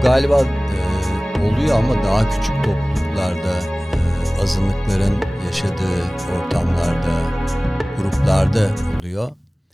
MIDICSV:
0, 0, Header, 1, 4, 480
1, 0, Start_track
1, 0, Tempo, 645161
1, 1005, Time_signature, 4, 2, 24, 8
1, 6695, End_track
2, 0, Start_track
2, 0, Title_t, "String section"
2, 0, Program_c, 0, 48
2, 0, Note_on_c, 0, 54, 64
2, 0, Note_on_c, 0, 57, 82
2, 0, Note_on_c, 0, 59, 81
2, 0, Note_on_c, 0, 63, 83
2, 0, Note_on_c, 0, 68, 71
2, 0, Note_on_c, 0, 73, 84
2, 394, Note_off_c, 0, 59, 0
2, 2925, Note_off_c, 0, 54, 0
2, 2926, Note_off_c, 0, 57, 0
2, 2926, Note_on_c, 0, 52, 83
2, 3099, Note_on_c, 0, 59, 96
2, 3584, Note_off_c, 0, 63, 0
2, 3996, Note_on_c, 0, 61, 82
2, 6695, Note_off_c, 0, 52, 0
2, 6695, Note_off_c, 0, 59, 0
2, 6695, Note_off_c, 0, 61, 0
2, 6695, Note_off_c, 0, 68, 0
2, 6695, Note_off_c, 0, 73, 0
2, 6695, End_track
3, 0, Start_track
3, 0, Title_t, "Upright bass"
3, 0, Program_c, 1, 32
3, 0, Note_on_c, 1, 37, 76
3, 864, Note_off_c, 1, 37, 0
3, 1006, Note_on_c, 1, 30, 97
3, 1824, Note_off_c, 1, 30, 0
3, 1847, Note_on_c, 1, 37, 83
3, 2201, Note_off_c, 1, 37, 0
3, 2205, Note_on_c, 1, 39, 109
3, 2903, Note_off_c, 1, 39, 0
3, 2925, Note_on_c, 1, 28, 102
3, 3744, Note_off_c, 1, 28, 0
3, 3766, Note_on_c, 1, 35, 79
3, 4703, Note_off_c, 1, 35, 0
3, 4846, Note_on_c, 1, 28, 101
3, 5664, Note_off_c, 1, 28, 0
3, 5687, Note_on_c, 1, 35, 81
3, 6042, Note_off_c, 1, 35, 0
3, 6046, Note_on_c, 1, 37, 102
3, 6281, Note_off_c, 1, 37, 0
3, 6286, Note_on_c, 1, 32, 87
3, 6497, Note_off_c, 1, 32, 0
3, 6526, Note_on_c, 1, 28, 79
3, 6633, Note_off_c, 1, 28, 0
3, 6646, Note_on_c, 1, 28, 88
3, 6695, Note_off_c, 1, 28, 0
3, 6695, End_track
4, 0, Start_track
4, 0, Title_t, "Drums"
4, 45, Note_on_c, 9, 37, 98
4, 46, Note_on_c, 9, 36, 104
4, 119, Note_off_c, 9, 37, 0
4, 120, Note_off_c, 9, 36, 0
4, 285, Note_on_c, 9, 82, 54
4, 359, Note_off_c, 9, 82, 0
4, 765, Note_on_c, 9, 82, 57
4, 839, Note_off_c, 9, 82, 0
4, 1005, Note_on_c, 9, 36, 107
4, 1080, Note_off_c, 9, 36, 0
4, 1245, Note_on_c, 9, 82, 51
4, 1319, Note_off_c, 9, 82, 0
4, 1724, Note_on_c, 9, 82, 58
4, 1798, Note_off_c, 9, 82, 0
4, 1963, Note_on_c, 9, 37, 98
4, 1965, Note_on_c, 9, 36, 105
4, 2038, Note_off_c, 9, 37, 0
4, 2039, Note_off_c, 9, 36, 0
4, 2204, Note_on_c, 9, 82, 54
4, 2278, Note_off_c, 9, 82, 0
4, 2684, Note_on_c, 9, 82, 54
4, 2759, Note_off_c, 9, 82, 0
4, 2925, Note_on_c, 9, 36, 115
4, 2999, Note_off_c, 9, 36, 0
4, 3164, Note_on_c, 9, 82, 55
4, 3239, Note_off_c, 9, 82, 0
4, 3645, Note_on_c, 9, 82, 54
4, 3720, Note_off_c, 9, 82, 0
4, 3884, Note_on_c, 9, 37, 93
4, 3885, Note_on_c, 9, 36, 111
4, 3959, Note_off_c, 9, 36, 0
4, 3959, Note_off_c, 9, 37, 0
4, 4125, Note_on_c, 9, 82, 55
4, 4199, Note_off_c, 9, 82, 0
4, 4604, Note_on_c, 9, 82, 53
4, 4679, Note_off_c, 9, 82, 0
4, 4845, Note_on_c, 9, 36, 115
4, 4919, Note_off_c, 9, 36, 0
4, 5085, Note_on_c, 9, 82, 50
4, 5160, Note_off_c, 9, 82, 0
4, 5565, Note_on_c, 9, 82, 51
4, 5639, Note_off_c, 9, 82, 0
4, 5805, Note_on_c, 9, 36, 107
4, 5805, Note_on_c, 9, 37, 99
4, 5879, Note_off_c, 9, 36, 0
4, 5879, Note_off_c, 9, 37, 0
4, 6045, Note_on_c, 9, 82, 51
4, 6119, Note_off_c, 9, 82, 0
4, 6526, Note_on_c, 9, 82, 50
4, 6600, Note_off_c, 9, 82, 0
4, 6695, End_track
0, 0, End_of_file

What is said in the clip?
galiba e, oluyor ama daha küçük topluluklarda, e, azınlıkların yaşadığı ortamlarda, gruplarda oluyor.